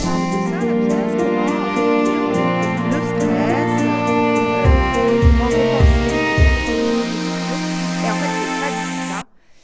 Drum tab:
SH |x-xxx-x-x-x-x-x-|x-xxx-x-x-x-x-x-|x-xxx-x-x-x-x-x-|----------------|
BD |----------------|----------------|o---o---o---o---|----------------|